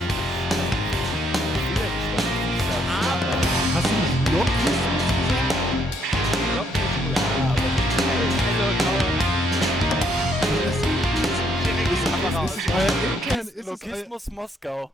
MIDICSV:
0, 0, Header, 1, 8, 480
1, 0, Start_track
1, 0, Tempo, 415800
1, 115, Time_signature, 4, 2, 24, 8
1, 5875, Tempo, 411241
1, 15518, End_track
2, 0, Start_track
2, 0, Title_t, "Lead electric guitar"
2, 0, Program_c, 0, 29
2, 11628, Note_on_c, 0, 77, 93
2, 11943, Note_off_c, 0, 77, 0
2, 11981, Note_on_c, 0, 75, 83
2, 12125, Note_off_c, 0, 75, 0
2, 12138, Note_on_c, 0, 68, 89
2, 12283, Note_off_c, 0, 68, 0
2, 12288, Note_on_c, 0, 72, 81
2, 12424, Note_on_c, 0, 68, 70
2, 12438, Note_off_c, 0, 72, 0
2, 12586, Note_off_c, 0, 68, 0
2, 12597, Note_on_c, 0, 63, 85
2, 12741, Note_off_c, 0, 63, 0
2, 12746, Note_on_c, 0, 65, 76
2, 12907, Note_off_c, 0, 65, 0
2, 12925, Note_on_c, 0, 63, 78
2, 13067, Note_off_c, 0, 63, 0
2, 13067, Note_on_c, 0, 65, 99
2, 14003, Note_off_c, 0, 65, 0
2, 15518, End_track
3, 0, Start_track
3, 0, Title_t, "Distorted electric guitar"
3, 0, Program_c, 1, 30
3, 90, Note_on_c, 1, 41, 95
3, 92, Note_on_c, 1, 48, 92
3, 93, Note_on_c, 1, 53, 93
3, 813, Note_off_c, 1, 48, 0
3, 814, Note_off_c, 1, 41, 0
3, 816, Note_off_c, 1, 53, 0
3, 818, Note_on_c, 1, 44, 88
3, 818, Note_on_c, 1, 51, 95
3, 820, Note_on_c, 1, 56, 90
3, 1061, Note_off_c, 1, 44, 0
3, 1061, Note_off_c, 1, 51, 0
3, 1062, Note_off_c, 1, 56, 0
3, 1067, Note_on_c, 1, 41, 75
3, 1077, Note_on_c, 1, 48, 88
3, 1078, Note_on_c, 1, 53, 90
3, 1300, Note_off_c, 1, 48, 0
3, 1303, Note_off_c, 1, 53, 0
3, 1305, Note_on_c, 1, 51, 87
3, 1306, Note_off_c, 1, 41, 0
3, 1308, Note_on_c, 1, 58, 81
3, 1312, Note_on_c, 1, 63, 83
3, 1786, Note_off_c, 1, 51, 0
3, 1787, Note_off_c, 1, 58, 0
3, 1789, Note_off_c, 1, 63, 0
3, 1797, Note_on_c, 1, 48, 81
3, 1803, Note_on_c, 1, 55, 85
3, 1809, Note_on_c, 1, 60, 90
3, 2024, Note_off_c, 1, 48, 0
3, 2029, Note_on_c, 1, 44, 85
3, 2029, Note_on_c, 1, 51, 87
3, 2032, Note_off_c, 1, 55, 0
3, 2036, Note_on_c, 1, 56, 99
3, 2038, Note_off_c, 1, 60, 0
3, 2508, Note_off_c, 1, 44, 0
3, 2509, Note_off_c, 1, 51, 0
3, 2512, Note_off_c, 1, 56, 0
3, 2526, Note_on_c, 1, 46, 86
3, 2526, Note_on_c, 1, 53, 90
3, 2532, Note_on_c, 1, 58, 106
3, 2997, Note_off_c, 1, 46, 0
3, 2997, Note_off_c, 1, 53, 0
3, 3000, Note_off_c, 1, 58, 0
3, 3002, Note_on_c, 1, 41, 87
3, 3011, Note_on_c, 1, 53, 87
3, 3012, Note_on_c, 1, 48, 88
3, 3475, Note_off_c, 1, 48, 0
3, 3475, Note_off_c, 1, 53, 0
3, 3475, Note_on_c, 1, 53, 76
3, 3476, Note_off_c, 1, 41, 0
3, 3479, Note_on_c, 1, 60, 80
3, 3489, Note_on_c, 1, 65, 85
3, 3952, Note_off_c, 1, 53, 0
3, 3953, Note_off_c, 1, 60, 0
3, 3959, Note_off_c, 1, 65, 0
3, 3973, Note_on_c, 1, 41, 89
3, 3983, Note_on_c, 1, 48, 89
3, 3990, Note_on_c, 1, 53, 92
3, 4190, Note_off_c, 1, 41, 0
3, 4191, Note_off_c, 1, 48, 0
3, 4204, Note_on_c, 1, 41, 63
3, 4205, Note_on_c, 1, 48, 73
3, 4209, Note_off_c, 1, 53, 0
3, 4395, Note_off_c, 1, 41, 0
3, 4395, Note_off_c, 1, 48, 0
3, 4434, Note_on_c, 1, 44, 97
3, 4443, Note_on_c, 1, 51, 95
3, 4448, Note_on_c, 1, 56, 111
3, 4670, Note_off_c, 1, 44, 0
3, 4675, Note_off_c, 1, 51, 0
3, 4677, Note_off_c, 1, 56, 0
3, 4683, Note_on_c, 1, 48, 76
3, 4689, Note_on_c, 1, 41, 61
3, 4874, Note_off_c, 1, 48, 0
3, 4877, Note_off_c, 1, 41, 0
3, 4916, Note_on_c, 1, 41, 98
3, 4926, Note_on_c, 1, 48, 89
3, 4931, Note_on_c, 1, 53, 95
3, 5150, Note_off_c, 1, 41, 0
3, 5151, Note_off_c, 1, 53, 0
3, 5152, Note_off_c, 1, 48, 0
3, 5157, Note_on_c, 1, 46, 87
3, 5165, Note_on_c, 1, 53, 91
3, 5168, Note_on_c, 1, 58, 92
3, 5368, Note_off_c, 1, 53, 0
3, 5368, Note_on_c, 1, 41, 89
3, 5374, Note_off_c, 1, 46, 0
3, 5378, Note_on_c, 1, 48, 96
3, 5382, Note_on_c, 1, 53, 91
3, 5396, Note_off_c, 1, 58, 0
3, 6091, Note_off_c, 1, 48, 0
3, 6094, Note_off_c, 1, 41, 0
3, 6100, Note_off_c, 1, 53, 0
3, 6105, Note_on_c, 1, 48, 90
3, 6105, Note_on_c, 1, 55, 98
3, 6119, Note_on_c, 1, 60, 103
3, 6344, Note_off_c, 1, 48, 0
3, 6344, Note_off_c, 1, 55, 0
3, 6351, Note_off_c, 1, 60, 0
3, 6359, Note_on_c, 1, 41, 95
3, 6364, Note_on_c, 1, 48, 98
3, 6370, Note_on_c, 1, 53, 108
3, 6592, Note_off_c, 1, 41, 0
3, 6594, Note_off_c, 1, 48, 0
3, 6597, Note_off_c, 1, 53, 0
3, 6608, Note_on_c, 1, 48, 72
3, 6611, Note_on_c, 1, 41, 58
3, 6796, Note_off_c, 1, 48, 0
3, 6798, Note_off_c, 1, 41, 0
3, 7087, Note_on_c, 1, 51, 96
3, 7088, Note_on_c, 1, 44, 88
3, 7096, Note_on_c, 1, 56, 99
3, 7316, Note_off_c, 1, 51, 0
3, 7317, Note_off_c, 1, 44, 0
3, 7321, Note_off_c, 1, 56, 0
3, 7326, Note_on_c, 1, 46, 86
3, 7330, Note_on_c, 1, 53, 102
3, 7340, Note_on_c, 1, 58, 93
3, 7556, Note_off_c, 1, 46, 0
3, 7558, Note_off_c, 1, 53, 0
3, 7563, Note_off_c, 1, 58, 0
3, 7810, Note_on_c, 1, 41, 93
3, 7818, Note_on_c, 1, 48, 96
3, 7822, Note_on_c, 1, 53, 102
3, 8038, Note_off_c, 1, 41, 0
3, 8042, Note_off_c, 1, 48, 0
3, 8044, Note_off_c, 1, 53, 0
3, 8058, Note_on_c, 1, 41, 73
3, 8067, Note_on_c, 1, 48, 70
3, 8242, Note_off_c, 1, 41, 0
3, 8246, Note_off_c, 1, 48, 0
3, 8293, Note_on_c, 1, 51, 105
3, 8295, Note_on_c, 1, 44, 100
3, 8297, Note_on_c, 1, 56, 104
3, 8520, Note_off_c, 1, 51, 0
3, 8521, Note_off_c, 1, 44, 0
3, 8522, Note_off_c, 1, 56, 0
3, 8527, Note_on_c, 1, 41, 67
3, 8536, Note_on_c, 1, 48, 76
3, 8716, Note_off_c, 1, 41, 0
3, 8720, Note_off_c, 1, 48, 0
3, 8758, Note_on_c, 1, 41, 94
3, 8766, Note_on_c, 1, 53, 101
3, 8771, Note_on_c, 1, 48, 88
3, 8986, Note_off_c, 1, 53, 0
3, 8992, Note_off_c, 1, 41, 0
3, 8996, Note_off_c, 1, 48, 0
3, 9001, Note_on_c, 1, 46, 98
3, 9001, Note_on_c, 1, 53, 93
3, 9003, Note_on_c, 1, 58, 106
3, 9233, Note_off_c, 1, 46, 0
3, 9233, Note_off_c, 1, 53, 0
3, 9234, Note_off_c, 1, 58, 0
3, 9238, Note_on_c, 1, 41, 92
3, 9247, Note_on_c, 1, 53, 94
3, 9251, Note_on_c, 1, 48, 90
3, 9703, Note_off_c, 1, 53, 0
3, 9706, Note_off_c, 1, 48, 0
3, 9711, Note_on_c, 1, 46, 86
3, 9712, Note_off_c, 1, 41, 0
3, 9717, Note_on_c, 1, 53, 105
3, 9717, Note_on_c, 1, 58, 99
3, 10187, Note_off_c, 1, 46, 0
3, 10191, Note_off_c, 1, 53, 0
3, 10191, Note_off_c, 1, 58, 0
3, 10205, Note_on_c, 1, 48, 96
3, 10212, Note_on_c, 1, 55, 100
3, 10213, Note_on_c, 1, 60, 108
3, 10430, Note_off_c, 1, 48, 0
3, 10435, Note_on_c, 1, 51, 99
3, 10438, Note_off_c, 1, 55, 0
3, 10438, Note_off_c, 1, 60, 0
3, 10443, Note_on_c, 1, 63, 101
3, 10449, Note_on_c, 1, 58, 96
3, 10655, Note_off_c, 1, 51, 0
3, 10658, Note_off_c, 1, 58, 0
3, 10660, Note_off_c, 1, 63, 0
3, 10660, Note_on_c, 1, 53, 87
3, 10663, Note_on_c, 1, 60, 103
3, 10664, Note_on_c, 1, 65, 106
3, 11142, Note_off_c, 1, 53, 0
3, 11143, Note_off_c, 1, 60, 0
3, 11144, Note_off_c, 1, 65, 0
3, 11149, Note_on_c, 1, 41, 78
3, 11149, Note_on_c, 1, 48, 99
3, 11159, Note_on_c, 1, 53, 93
3, 11386, Note_off_c, 1, 41, 0
3, 11386, Note_off_c, 1, 48, 0
3, 11391, Note_off_c, 1, 53, 0
3, 11394, Note_on_c, 1, 51, 76
3, 11404, Note_on_c, 1, 58, 90
3, 11405, Note_on_c, 1, 63, 99
3, 11629, Note_off_c, 1, 51, 0
3, 11633, Note_off_c, 1, 58, 0
3, 11634, Note_off_c, 1, 63, 0
3, 11637, Note_on_c, 1, 41, 85
3, 11639, Note_on_c, 1, 48, 91
3, 11649, Note_on_c, 1, 53, 91
3, 11849, Note_off_c, 1, 41, 0
3, 11855, Note_off_c, 1, 48, 0
3, 11863, Note_on_c, 1, 41, 60
3, 11869, Note_on_c, 1, 48, 72
3, 11876, Note_off_c, 1, 53, 0
3, 12062, Note_off_c, 1, 41, 0
3, 12065, Note_off_c, 1, 48, 0
3, 12088, Note_on_c, 1, 44, 91
3, 12098, Note_on_c, 1, 51, 96
3, 12102, Note_on_c, 1, 56, 109
3, 12335, Note_off_c, 1, 44, 0
3, 12340, Note_off_c, 1, 51, 0
3, 12340, Note_on_c, 1, 41, 62
3, 12343, Note_off_c, 1, 56, 0
3, 12352, Note_on_c, 1, 48, 76
3, 12541, Note_off_c, 1, 41, 0
3, 12546, Note_off_c, 1, 48, 0
3, 12563, Note_on_c, 1, 41, 88
3, 12580, Note_on_c, 1, 48, 95
3, 12581, Note_on_c, 1, 53, 95
3, 12813, Note_off_c, 1, 41, 0
3, 12813, Note_off_c, 1, 48, 0
3, 12813, Note_off_c, 1, 53, 0
3, 12817, Note_on_c, 1, 46, 88
3, 12826, Note_on_c, 1, 58, 87
3, 12827, Note_on_c, 1, 53, 91
3, 13054, Note_off_c, 1, 53, 0
3, 13059, Note_on_c, 1, 41, 85
3, 13060, Note_off_c, 1, 46, 0
3, 13065, Note_off_c, 1, 58, 0
3, 13068, Note_on_c, 1, 48, 91
3, 13068, Note_on_c, 1, 53, 90
3, 13772, Note_off_c, 1, 48, 0
3, 13781, Note_off_c, 1, 41, 0
3, 13782, Note_off_c, 1, 53, 0
3, 13786, Note_on_c, 1, 48, 99
3, 13787, Note_on_c, 1, 55, 96
3, 13793, Note_on_c, 1, 60, 105
3, 14008, Note_off_c, 1, 48, 0
3, 14014, Note_on_c, 1, 41, 91
3, 14020, Note_off_c, 1, 55, 0
3, 14022, Note_on_c, 1, 48, 92
3, 14024, Note_on_c, 1, 53, 117
3, 14028, Note_off_c, 1, 60, 0
3, 14236, Note_off_c, 1, 41, 0
3, 14238, Note_off_c, 1, 48, 0
3, 14250, Note_on_c, 1, 41, 67
3, 14252, Note_on_c, 1, 48, 68
3, 14264, Note_off_c, 1, 53, 0
3, 14456, Note_off_c, 1, 41, 0
3, 14456, Note_off_c, 1, 48, 0
3, 14742, Note_on_c, 1, 44, 80
3, 14745, Note_on_c, 1, 51, 90
3, 14749, Note_on_c, 1, 56, 100
3, 14978, Note_off_c, 1, 51, 0
3, 14981, Note_off_c, 1, 56, 0
3, 14982, Note_off_c, 1, 44, 0
3, 14983, Note_on_c, 1, 46, 82
3, 14985, Note_on_c, 1, 53, 95
3, 14995, Note_on_c, 1, 58, 98
3, 15223, Note_off_c, 1, 46, 0
3, 15224, Note_off_c, 1, 53, 0
3, 15229, Note_off_c, 1, 58, 0
3, 15457, Note_on_c, 1, 41, 82
3, 15464, Note_on_c, 1, 48, 85
3, 15469, Note_on_c, 1, 53, 99
3, 15518, Note_off_c, 1, 41, 0
3, 15518, Note_off_c, 1, 48, 0
3, 15518, Note_off_c, 1, 53, 0
3, 15518, End_track
4, 0, Start_track
4, 0, Title_t, "Distorted electric guitar"
4, 0, Program_c, 2, 30
4, 0, Note_on_c, 2, 65, 86
4, 118, Note_off_c, 2, 65, 0
4, 5420, Note_on_c, 2, 41, 83
4, 5427, Note_on_c, 2, 48, 98
4, 5434, Note_on_c, 2, 53, 106
4, 6121, Note_off_c, 2, 41, 0
4, 6124, Note_off_c, 2, 48, 0
4, 6128, Note_off_c, 2, 53, 0
4, 15518, End_track
5, 0, Start_track
5, 0, Title_t, "Fingered electric bass"
5, 0, Program_c, 3, 33
5, 110, Note_on_c, 3, 29, 92
5, 788, Note_off_c, 3, 29, 0
5, 830, Note_on_c, 3, 32, 89
5, 1057, Note_off_c, 3, 32, 0
5, 1068, Note_on_c, 3, 29, 99
5, 1296, Note_off_c, 3, 29, 0
5, 1322, Note_on_c, 3, 39, 81
5, 1768, Note_off_c, 3, 39, 0
5, 1787, Note_on_c, 3, 36, 89
5, 2017, Note_off_c, 3, 36, 0
5, 2030, Note_on_c, 3, 32, 87
5, 2482, Note_off_c, 3, 32, 0
5, 2510, Note_on_c, 3, 34, 87
5, 2963, Note_off_c, 3, 34, 0
5, 2991, Note_on_c, 3, 29, 95
5, 3443, Note_off_c, 3, 29, 0
5, 3464, Note_on_c, 3, 41, 98
5, 3919, Note_off_c, 3, 41, 0
5, 3953, Note_on_c, 3, 29, 94
5, 4180, Note_off_c, 3, 29, 0
5, 4189, Note_on_c, 3, 29, 71
5, 4414, Note_off_c, 3, 29, 0
5, 4421, Note_on_c, 3, 32, 104
5, 4653, Note_off_c, 3, 32, 0
5, 4670, Note_on_c, 3, 29, 82
5, 4898, Note_off_c, 3, 29, 0
5, 4925, Note_on_c, 3, 29, 101
5, 5145, Note_off_c, 3, 29, 0
5, 5161, Note_on_c, 3, 34, 92
5, 5383, Note_off_c, 3, 34, 0
5, 5393, Note_on_c, 3, 29, 100
5, 6067, Note_off_c, 3, 29, 0
5, 6114, Note_on_c, 3, 36, 97
5, 6340, Note_off_c, 3, 36, 0
5, 6374, Note_on_c, 3, 29, 95
5, 6590, Note_off_c, 3, 29, 0
5, 6619, Note_on_c, 3, 29, 77
5, 6833, Note_off_c, 3, 29, 0
5, 7093, Note_on_c, 3, 32, 95
5, 7310, Note_off_c, 3, 32, 0
5, 7345, Note_on_c, 3, 34, 105
5, 7557, Note_off_c, 3, 34, 0
5, 7811, Note_on_c, 3, 29, 96
5, 8030, Note_off_c, 3, 29, 0
5, 8049, Note_on_c, 3, 29, 76
5, 8269, Note_off_c, 3, 29, 0
5, 8297, Note_on_c, 3, 32, 94
5, 8513, Note_off_c, 3, 32, 0
5, 8541, Note_on_c, 3, 29, 77
5, 8754, Note_off_c, 3, 29, 0
5, 8775, Note_on_c, 3, 29, 96
5, 8991, Note_off_c, 3, 29, 0
5, 9018, Note_on_c, 3, 34, 94
5, 9233, Note_off_c, 3, 34, 0
5, 9264, Note_on_c, 3, 29, 106
5, 9699, Note_off_c, 3, 29, 0
5, 9722, Note_on_c, 3, 34, 101
5, 10167, Note_off_c, 3, 34, 0
5, 10201, Note_on_c, 3, 36, 91
5, 10423, Note_off_c, 3, 36, 0
5, 10433, Note_on_c, 3, 39, 94
5, 10659, Note_off_c, 3, 39, 0
5, 10683, Note_on_c, 3, 41, 92
5, 11127, Note_off_c, 3, 41, 0
5, 11137, Note_on_c, 3, 29, 110
5, 11370, Note_off_c, 3, 29, 0
5, 11387, Note_on_c, 3, 39, 92
5, 11613, Note_off_c, 3, 39, 0
5, 11620, Note_on_c, 3, 29, 92
5, 11846, Note_off_c, 3, 29, 0
5, 11853, Note_on_c, 3, 29, 78
5, 12079, Note_off_c, 3, 29, 0
5, 12086, Note_on_c, 3, 32, 92
5, 12324, Note_off_c, 3, 32, 0
5, 12344, Note_on_c, 3, 29, 81
5, 12568, Note_off_c, 3, 29, 0
5, 12575, Note_on_c, 3, 29, 104
5, 12809, Note_off_c, 3, 29, 0
5, 12815, Note_on_c, 3, 34, 89
5, 13044, Note_off_c, 3, 34, 0
5, 13051, Note_on_c, 3, 29, 97
5, 13738, Note_off_c, 3, 29, 0
5, 13770, Note_on_c, 3, 36, 87
5, 14006, Note_off_c, 3, 36, 0
5, 14013, Note_on_c, 3, 29, 90
5, 14247, Note_off_c, 3, 29, 0
5, 14259, Note_on_c, 3, 29, 83
5, 14491, Note_off_c, 3, 29, 0
5, 14736, Note_on_c, 3, 32, 89
5, 14969, Note_off_c, 3, 32, 0
5, 14979, Note_on_c, 3, 34, 99
5, 15211, Note_off_c, 3, 34, 0
5, 15455, Note_on_c, 3, 29, 98
5, 15518, Note_off_c, 3, 29, 0
5, 15518, End_track
6, 0, Start_track
6, 0, Title_t, "Muted distorted electric guitar strokes"
6, 7562, Note_on_c, 9, 29, 59
6, 7679, Note_off_c, 9, 29, 0
6, 15232, Note_on_c, 9, 29, 57
6, 15349, Note_off_c, 9, 29, 0
6, 15518, End_track
7, 0, Start_track
7, 0, Title_t, "Muted fingered electric bass strokes"
7, 7576, Note_on_c, 9, 29, 43
7, 7693, Note_off_c, 9, 29, 0
7, 15222, Note_on_c, 9, 29, 41
7, 15339, Note_off_c, 9, 29, 0
7, 15518, End_track
8, 0, Start_track
8, 0, Title_t, "Drums"
8, 113, Note_on_c, 9, 36, 104
8, 120, Note_on_c, 9, 46, 55
8, 228, Note_off_c, 9, 36, 0
8, 235, Note_off_c, 9, 46, 0
8, 589, Note_on_c, 9, 38, 94
8, 589, Note_on_c, 9, 46, 47
8, 704, Note_off_c, 9, 38, 0
8, 704, Note_off_c, 9, 46, 0
8, 834, Note_on_c, 9, 36, 104
8, 949, Note_off_c, 9, 36, 0
8, 1071, Note_on_c, 9, 36, 91
8, 1072, Note_on_c, 9, 46, 52
8, 1187, Note_off_c, 9, 36, 0
8, 1187, Note_off_c, 9, 46, 0
8, 1195, Note_on_c, 9, 38, 31
8, 1311, Note_off_c, 9, 38, 0
8, 1552, Note_on_c, 9, 38, 100
8, 1552, Note_on_c, 9, 46, 54
8, 1667, Note_off_c, 9, 38, 0
8, 1667, Note_off_c, 9, 46, 0
8, 1791, Note_on_c, 9, 36, 91
8, 1907, Note_off_c, 9, 36, 0
8, 2033, Note_on_c, 9, 36, 97
8, 2041, Note_on_c, 9, 46, 45
8, 2148, Note_off_c, 9, 36, 0
8, 2157, Note_off_c, 9, 46, 0
8, 2522, Note_on_c, 9, 38, 88
8, 2522, Note_on_c, 9, 46, 47
8, 2637, Note_off_c, 9, 38, 0
8, 2637, Note_off_c, 9, 46, 0
8, 2996, Note_on_c, 9, 36, 93
8, 3001, Note_on_c, 9, 46, 52
8, 3112, Note_off_c, 9, 36, 0
8, 3117, Note_off_c, 9, 46, 0
8, 3119, Note_on_c, 9, 38, 34
8, 3235, Note_off_c, 9, 38, 0
8, 3478, Note_on_c, 9, 38, 57
8, 3594, Note_off_c, 9, 38, 0
8, 3714, Note_on_c, 9, 45, 77
8, 3829, Note_off_c, 9, 45, 0
8, 3838, Note_on_c, 9, 43, 88
8, 3954, Note_off_c, 9, 43, 0
8, 3958, Note_on_c, 9, 36, 115
8, 3959, Note_on_c, 9, 49, 115
8, 3959, Note_on_c, 9, 57, 66
8, 4074, Note_off_c, 9, 36, 0
8, 4074, Note_off_c, 9, 49, 0
8, 4074, Note_off_c, 9, 57, 0
8, 4442, Note_on_c, 9, 38, 99
8, 4442, Note_on_c, 9, 57, 59
8, 4558, Note_off_c, 9, 38, 0
8, 4558, Note_off_c, 9, 57, 0
8, 4921, Note_on_c, 9, 57, 62
8, 4922, Note_on_c, 9, 36, 116
8, 5036, Note_off_c, 9, 57, 0
8, 5037, Note_off_c, 9, 36, 0
8, 5163, Note_on_c, 9, 36, 106
8, 5279, Note_off_c, 9, 36, 0
8, 5293, Note_on_c, 9, 38, 39
8, 5390, Note_off_c, 9, 38, 0
8, 5390, Note_on_c, 9, 38, 117
8, 5390, Note_on_c, 9, 57, 64
8, 5506, Note_off_c, 9, 38, 0
8, 5506, Note_off_c, 9, 57, 0
8, 5752, Note_on_c, 9, 38, 37
8, 5867, Note_off_c, 9, 38, 0
8, 5878, Note_on_c, 9, 57, 62
8, 5879, Note_on_c, 9, 36, 114
8, 5994, Note_off_c, 9, 57, 0
8, 5996, Note_off_c, 9, 36, 0
8, 6118, Note_on_c, 9, 36, 108
8, 6235, Note_off_c, 9, 36, 0
8, 6358, Note_on_c, 9, 38, 100
8, 6358, Note_on_c, 9, 57, 58
8, 6475, Note_off_c, 9, 38, 0
8, 6475, Note_off_c, 9, 57, 0
8, 6845, Note_on_c, 9, 57, 68
8, 6962, Note_off_c, 9, 57, 0
8, 7089, Note_on_c, 9, 36, 109
8, 7206, Note_off_c, 9, 36, 0
8, 7208, Note_on_c, 9, 38, 37
8, 7325, Note_off_c, 9, 38, 0
8, 7328, Note_on_c, 9, 38, 127
8, 7328, Note_on_c, 9, 57, 67
8, 7445, Note_off_c, 9, 38, 0
8, 7445, Note_off_c, 9, 57, 0
8, 7816, Note_on_c, 9, 36, 108
8, 7817, Note_on_c, 9, 57, 69
8, 7932, Note_off_c, 9, 36, 0
8, 7933, Note_off_c, 9, 57, 0
8, 8297, Note_on_c, 9, 38, 103
8, 8297, Note_on_c, 9, 57, 60
8, 8413, Note_off_c, 9, 38, 0
8, 8413, Note_off_c, 9, 57, 0
8, 8777, Note_on_c, 9, 36, 112
8, 8787, Note_on_c, 9, 57, 65
8, 8893, Note_off_c, 9, 36, 0
8, 8904, Note_off_c, 9, 57, 0
8, 9017, Note_on_c, 9, 36, 105
8, 9134, Note_off_c, 9, 36, 0
8, 9148, Note_on_c, 9, 38, 38
8, 9256, Note_off_c, 9, 38, 0
8, 9256, Note_on_c, 9, 38, 114
8, 9256, Note_on_c, 9, 57, 64
8, 9372, Note_off_c, 9, 38, 0
8, 9372, Note_off_c, 9, 57, 0
8, 9615, Note_on_c, 9, 38, 39
8, 9727, Note_on_c, 9, 36, 102
8, 9727, Note_on_c, 9, 57, 59
8, 9732, Note_off_c, 9, 38, 0
8, 9844, Note_off_c, 9, 36, 0
8, 9844, Note_off_c, 9, 57, 0
8, 10205, Note_on_c, 9, 38, 99
8, 10205, Note_on_c, 9, 57, 55
8, 10322, Note_off_c, 9, 38, 0
8, 10322, Note_off_c, 9, 57, 0
8, 10443, Note_on_c, 9, 36, 117
8, 10560, Note_off_c, 9, 36, 0
8, 10679, Note_on_c, 9, 36, 109
8, 10683, Note_on_c, 9, 57, 63
8, 10796, Note_off_c, 9, 36, 0
8, 10800, Note_off_c, 9, 57, 0
8, 11039, Note_on_c, 9, 38, 37
8, 11156, Note_off_c, 9, 38, 0
8, 11157, Note_on_c, 9, 38, 69
8, 11273, Note_off_c, 9, 38, 0
8, 11390, Note_on_c, 9, 36, 85
8, 11504, Note_on_c, 9, 43, 102
8, 11506, Note_off_c, 9, 36, 0
8, 11620, Note_off_c, 9, 43, 0
8, 11624, Note_on_c, 9, 36, 104
8, 11624, Note_on_c, 9, 49, 105
8, 11624, Note_on_c, 9, 57, 63
8, 11740, Note_off_c, 9, 49, 0
8, 11740, Note_off_c, 9, 57, 0
8, 11741, Note_off_c, 9, 36, 0
8, 12104, Note_on_c, 9, 38, 96
8, 12104, Note_on_c, 9, 57, 51
8, 12220, Note_off_c, 9, 38, 0
8, 12220, Note_off_c, 9, 57, 0
8, 12579, Note_on_c, 9, 57, 58
8, 12580, Note_on_c, 9, 36, 100
8, 12696, Note_off_c, 9, 57, 0
8, 12697, Note_off_c, 9, 36, 0
8, 12816, Note_on_c, 9, 36, 98
8, 12933, Note_off_c, 9, 36, 0
8, 12948, Note_on_c, 9, 38, 37
8, 13055, Note_off_c, 9, 38, 0
8, 13055, Note_on_c, 9, 38, 112
8, 13055, Note_on_c, 9, 57, 59
8, 13171, Note_off_c, 9, 38, 0
8, 13171, Note_off_c, 9, 57, 0
8, 13531, Note_on_c, 9, 36, 97
8, 13531, Note_on_c, 9, 57, 55
8, 13648, Note_off_c, 9, 36, 0
8, 13648, Note_off_c, 9, 57, 0
8, 13773, Note_on_c, 9, 36, 94
8, 13890, Note_off_c, 9, 36, 0
8, 14011, Note_on_c, 9, 38, 99
8, 14011, Note_on_c, 9, 57, 52
8, 14127, Note_off_c, 9, 38, 0
8, 14127, Note_off_c, 9, 57, 0
8, 14493, Note_on_c, 9, 57, 57
8, 14610, Note_off_c, 9, 57, 0
8, 14735, Note_on_c, 9, 36, 111
8, 14852, Note_off_c, 9, 36, 0
8, 14859, Note_on_c, 9, 38, 37
8, 14976, Note_off_c, 9, 38, 0
8, 14976, Note_on_c, 9, 38, 104
8, 14976, Note_on_c, 9, 57, 62
8, 15093, Note_off_c, 9, 38, 0
8, 15093, Note_off_c, 9, 57, 0
8, 15458, Note_on_c, 9, 57, 66
8, 15464, Note_on_c, 9, 36, 100
8, 15518, Note_off_c, 9, 36, 0
8, 15518, Note_off_c, 9, 57, 0
8, 15518, End_track
0, 0, End_of_file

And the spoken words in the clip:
also, ich will ja nicht rassistisch sein, so. aber. Hast du nicht Lokismus gesagt? Lokismus. Ja, aber das. aber Scheiß das ist das. LOK. Das ist, Direkt Das die ist Kamera ist es aus. euer intern, Lokis ist es euer, Lokismus Moskau.